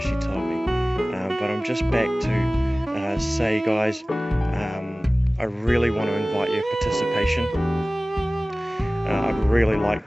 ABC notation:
X:1
M:4/4
L:1/16
Q:"Swing 16ths" 1/4=96
K:A
V:1 name="Alto saxophone"
C2 E2 F2 G2 F2 E2 G2 E2- | E2 D E8 z4 z | z4 G2 A4 B6 | =G6 F2 G6 z2 |]
V:2 name="Grand piano"
d z12 z3 | z12 =g f e2 | z16 | z16 |]
V:3 name="Grand piano"
z2 [F,B,EG]2 z2 [F,B,EA]2 z4 [F,B,EG]4 | z8 z2 [E,A,DF]6 | z6 [^D,A,CF]2 z4 [D,G,CF]2 z2 | [E,A,DF]2 z8 [C,F,B,E]2 z2 [E,A,DEF]2 |]
V:4 name="Upright bass" clef=bass
A,,,2 z2 B,,,2 z4 z B,,, z2 B,,,2 | =C,,2 z2 D,,2 z4 z _B,,,2 z3 | B,,,2 z2 ^D,,2 z4 z D,, z2 D,,2 | E,,2 z2 E,,2 z2 A,,,3 C,, =C,,2 ^C,,2 |]